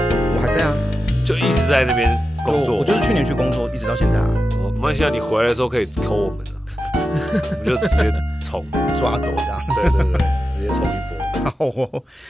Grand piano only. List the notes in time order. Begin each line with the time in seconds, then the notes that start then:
Already playing: F4 G#4 C5 F5
0.10 F3 A#3 D#4 G4
0.47 D#4 G#4 C5 D#5
0.63 D4 D5
1.41 F#3 B3 E4 G#4
1.57 E5
1.89 F#5
2.04 G5
2.38 G5
2.53 F5
2.87 F3 A#3 D#4 G4 F5
3.02 D#5
3.38 D5
3.84 C5
4.01 E3 A3 D4 G4
4.35 B4
4.51 B4
4.85 C5
4.99 E3 A3 D4 A4 D5
5.97 E3 A3 D4 F#4
6.78 G5
6.94 E3 A3 D4 F#4 F#5
7.28 D5
7.76 E5
7.92 F5
8.73 D#3 G#3 C#4 F4 G5
8.88 F5
9.23 D#5
9.37 G#5
9.70 A#5
10.20 G5
10.69 C3 F3 A#3 D#4 A#5
10.85 F5
11.20 G5
11.34 C3 F3 A#3 D#4